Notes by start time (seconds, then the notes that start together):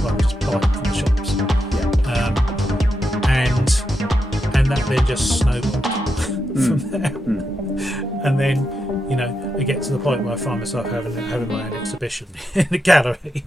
Already playing: G3 D4 G4 G5
0.08 G1 G#3, closed hi-hat
0.19 G3, kick, closed hi-hat
0.30 closed hi-hat
0.41 G1 G4, open hi-hat
0.52 G2 G3, closed hi-hat
0.63 kick, clap, closed hi-hat
0.74 G#3, closed hi-hat
0.85 G1 G3, open hi-hat
0.95 G1, closed hi-hat
1.06 G4, kick, closed hi-hat
1.17 G3, closed hi-hat
1.28 G1, open hi-hat
1.39 G2 G#3, closed hi-hat
1.50 G3, kick, clap, closed hi-hat
1.61 closed hi-hat
1.72 D1 G4, open hi-hat
1.82 D1 G3, closed hi-hat
1.93 kick, closed hi-hat
2.04 G#3, open hi-hat
2.15 F1 G3, open hi-hat
2.26 F1, closed hi-hat
2.37 G4, kick, clap, closed hi-hat
2.48 G3, closed hi-hat, zap
2.59 G1, open hi-hat
2.69 G1 G#3, closed hi-hat
2.80 G#3 D#4, kick, closed hi-hat
2.91 closed hi-hat
2.97 G#5
3.02 G#1 G#4, open hi-hat
3.13 G#2 G#3, closed hi-hat
3.24 kick, clap, closed hi-hat
3.35 A#3, closed hi-hat
3.45 G#1 G#3, open hi-hat
3.56 G#1, closed hi-hat
3.67 G#4, kick, closed hi-hat
3.78 G#3, closed hi-hat
3.89 G#1, open hi-hat
4.00 G#2 A#3, closed hi-hat
4.11 G#3, kick, clap, closed hi-hat
4.22 closed hi-hat
4.32 G#1 G#4, open hi-hat
4.43 G#1 G#3, closed hi-hat
4.54 kick, closed hi-hat
4.65 A#3, closed hi-hat
4.76 G#1 G#3, open hi-hat
4.87 G#2, closed hi-hat
4.98 G#4, kick, clap, closed hi-hat
5.08 G#3, closed hi-hat
5.19 D#1, open hi-hat
5.30 D#1 A#3, closed hi-hat
5.41 G#3, kick, closed hi-hat
5.52 open hi-hat
5.63 C2 G#3, open hi-hat
5.74 C2 D#4, closed hi-hat
5.85 A#3, clap, closed hi-hat
5.95 G#3, closed hi-hat
6.06 D#1 G#4, open hi-hat
6.17 D#1, closed hi-hat
6.28 G3 D4, downlifter
6.50 G4
6.61 G3 D4
6.67 G4
6.75 G5
6.82 G#3
6.93 G3 D4
7.15 G4
7.26 G3
7.37 D4
7.48 G#3
7.59 G3
7.69 D4
7.80 G4
7.91 G3
8.02 A#3
8.13 G#3
8.24 G3 C4
8.46 G4
8.56 G3 A#3
8.78 G#3
8.89 G3 D4
9.11 A#3 G4
9.22 G3
9.43 G#3 D4
9.54 G3
9.76 D#4 G#4
9.87 G#3
10.09 A#3 D#4
10.19 G#3
10.41 D#4 G#4
10.46 G#5
10.52 G#3
10.74 A#3
10.85 G#3 D#4
11.06 G#4
11.17 G#3 D#4
11.39 A#3
11.50 G#3 C4
11.72 D#4 G#4
11.82 G#3